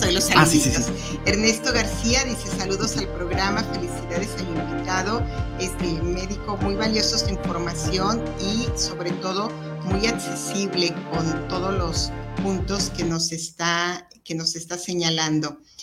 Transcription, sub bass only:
X:1
M:4/4
L:1/16
Q:"Swing 16ths" 1/4=73
K:Dphr
V:1 name="Sub bass" clef=bass
E,,,6- E,,, z G,,,2 E,,,4 F,,,2 | D,,,8- D,,,3 F,,,4 D,,, | E,,,8- E,,,3 z4 z | z6 D,,,2 D,,,6 E,,,2 |]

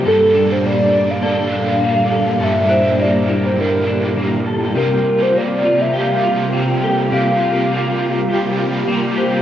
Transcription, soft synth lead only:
X:1
M:4/4
L:1/16
Q:1/4=102
K:Gdor
V:1 name="Soft synth lead"
A3 c d3 f8- f | e4 d3 c B4 z4 | B3 c d3 e f4 g4 | f12 z4 |]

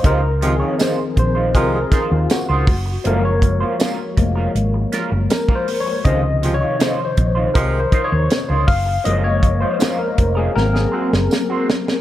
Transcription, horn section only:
X:1
M:4/4
L:1/16
Q:1/4=80
K:Db
V:1 name="Horn section" clef=bass
[C,F,A,F] z [C,F,A,F] z4 z [C,F,A,F]2 z6 | z16 | [C,F,A,F] z [C,F,A,F] z4 z [C,F,A,F]2 z6 | z16 |]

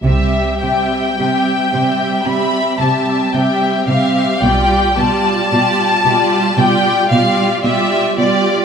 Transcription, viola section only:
X:1
M:4/4
L:1/8
Q:1/4=56
K:C
V:1 name="Viola section"
[G,C] [G,C] [G,C] [G,C] [G,C] [G,C] [G,C] [G,C] | [G,F] [G,F] [G,F] [G,F] [G,F] [G,F] [G,F] [G,F] |]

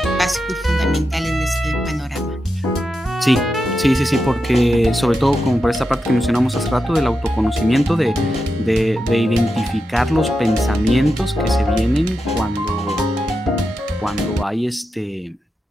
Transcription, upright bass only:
X:1
M:4/4
L:1/8
Q:"Swing" 1/4=199
K:F#mix
V:1 name="Upright bass" clef=bass
F,,,4 C,,4 | B,,,4 C,,4 | F,,2 ^E,,2 B,,2 =E,,2 | =F,,2 E,,2 =C,,4 |
[K:Bbdor] B,,,2 A,,,2 G,,,2 _G,,,2 | F,,,2 A,,,2 B,,,2 C,,2 | D,,2 E,,2 A,,2 G,, z | F,,2 B,,2 A,,2 G,,2 |
F,,2 E,,2 D,,2 C,,2 | B,,,2 A,,,2 C,,2 C,,2 | D,,2 E,,2 F,,2 G,,2 | A,,2 _G,, z (3F,, E,, C,, E,,2 |]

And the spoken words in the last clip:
básico y fundamental en este panorama. Sí, sí, sí, sí, porque sobre todo como por esta parte que mencionamos hace rato del autoconocimiento, de, de identificar los pensamientos que se vienen cuando cuando hay este,